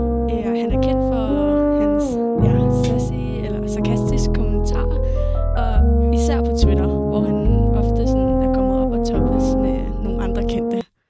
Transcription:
0.00 0.37 C2 medium
0.00 2.39 D#3 soft
0.00 0.43 A#3 medium
0.00 2.39 A#3 soft
0.00 1.25 C4 soft
0.00 1.26 D4 soft
0.00 1.28 G4 soft
0.00 2.41 G#5 soft
0.41 0.69 A#3 medium
0.41 muted upright bass stroke soft
0.70 2.07 G1 medium
0.70 1.23 C4 medium
1.26 2.39 C4 soft
1.26 2.13 D4 medium
1.26 2.40 D4 soft
1.26 2.41 G4 soft
2.11 2.40 A#3 medium
2.11 muted upright bass stroke soft
2.35 4.04 G#1 medium
2.35 5.75 E3 soft
2.35 5.77 F#3 soft
2.35 3.77 G#3 soft
2.40 5.78 C3 soft
2.40 3.02 B3 medium
2.40 5.78 F#4 soft
3.26 4.90 G#3 soft
3.79 5.77 B2 soft
3.79 5.76 G#3 soft
3.79 5.78 E4 soft
4.07 5.73 E1 medium
4.52 4.78 G#4 soft
4.72 5.01 B4 soft
4.94 5.33 C5 soft
5.16 5.51 D5 soft
5.35 5.61 E5 soft
5.55 5.85 F#5 soft
5.75 6.57 C#2 medium
5.80 6.67 A#3 medium
6.61 7.42 D2 medium
6.61 9.15 C#3 soft
6.61 7.14 G#3 soft
6.61 7.49 G#3 medium
6.61 7.15 C4 soft
6.61 9.15 F4 soft
7.15 9.14 G#3 soft
7.15 9.14 C4 soft
7.15 9.15 D#4 soft
7.45 8.26 G#1 medium
7.45 8.06 A#3 medium
8.04 8.90 C4 medium
8.29 9.10 E1 soft
8.89 9.16 A#3 medium
9.14 10.52 F1 medium
9.14 10.81 D#3 soft
9.14 10.81 G#3 soft
9.14 10.81 A#3 soft
9.14 10.81 C4 soft
9.14 10.81 G4 soft
9.19 9.79 C4 medium
10.04 10.81 A#3 medium
10.56 muted upright bass stroke soft

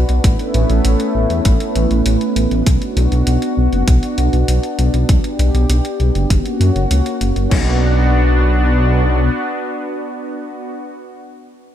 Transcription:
0.00 0.20 D4 medium
0.00 0.22 F#4 medium
0.00 2.62 B4 medium
0.09 0.20 B1 medium
0.09 closed hi-hat soft
0.24 0.35 A1 medium
0.24 2.64 A3 medium
0.24 6.26 B3 medium
0.24 2.64 C#4 medium
0.24 2.64 E4 medium
0.24 kick loud
0.24 closed hi-hat medium
0.39 closed hi-hat soft
0.54 0.65 A1 medium
0.54 closed hi-hat medium
0.70 0.80 A1 medium
0.70 closed hi-hat soft
0.85 0.95 A1 medium
0.85 closed hi-hat medium
1.00 closed hi-hat soft
1.15 1.26 A1 medium
1.30 1.41 E2 medium
1.30 closed hi-hat soft
1.45 1.56 A1 medium
1.45 kick loud
1.45 closed hi-hat medium
1.60 closed hi-hat soft
1.76 1.86 A1 loud
1.76 closed hi-hat medium
1.91 2.01 A1 medium
1.91 closed hi-hat soft
2.06 2.17 A1 medium
2.06 closed hi-hat medium
2.21 closed hi-hat soft
2.36 2.47 A1 loud
2.36 closed hi-hat medium
2.51 2.62 A1 medium
2.51 closed hi-hat soft
2.66 2.77 B1 medium
2.66 6.26 D4 medium
2.66 5.07 F#4 medium
2.66 kick loud
2.66 closed hi-hat medium
2.82 closed hi-hat soft
2.97 3.07 B1 medium
2.97 closed hi-hat medium
3.12 3.23 B1 medium
3.12 closed hi-hat soft
3.27 3.38 B1 loud
3.27 closed hi-hat medium
3.42 closed hi-hat soft
3.57 3.68 B1 medium
3.72 3.83 F#1 medium
3.72 closed hi-hat soft
3.88 3.98 B1 medium
3.88 kick loud
3.88 closed hi-hat medium
4.03 closed hi-hat soft
4.18 4.29 B1 medium
4.18 closed hi-hat medium
4.33 4.44 B1 medium
4.33 closed hi-hat soft
4.48 4.59 B1 loud
4.48 closed hi-hat medium
4.63 closed hi-hat soft
4.79 4.89 B1 medium
4.79 closed hi-hat medium
4.94 5.04 B1 medium
4.94 closed hi-hat soft
5.09 5.20 B1 medium
5.09 6.29 G4 medium
5.09 kick loud
5.09 closed hi-hat medium
5.24 closed hi-hat soft
5.39 5.50 B1 medium
5.39 closed hi-hat medium
5.54 5.65 B1 medium
5.54 closed hi-hat soft
5.69 5.80 B1 loud
5.69 closed hi-hat medium
5.85 closed hi-hat soft
6.00 6.11 B1 medium
6.00 closed hi-hat soft
6.15 6.26 F#1 medium
6.15 closed hi-hat soft
6.30 6.41 F#1 medium
6.30 7.50 A#3 medium
6.30 7.50 C#4 medium
6.30 7.50 F#4 medium
6.30 kick loud
6.30 closed hi-hat medium
6.46 closed hi-hat soft
6.60 6.71 F#2 medium
6.60 closed hi-hat medium
6.75 6.86 F#1 medium
6.75 closed hi-hat soft
6.91 7.01 C#2 loud
6.91 closed hi-hat medium
7.06 closed hi-hat soft
7.21 7.32 F#1 medium
7.21 closed hi-hat medium
7.36 7.47 F#1 medium
7.36 closed hi-hat soft
7.51 9.29 B1 medium
7.51 10.70 B3 medium
7.51 10.70 D4 medium
7.51 10.70 F#4 medium
7.51 kick loud
7.51 crash medium

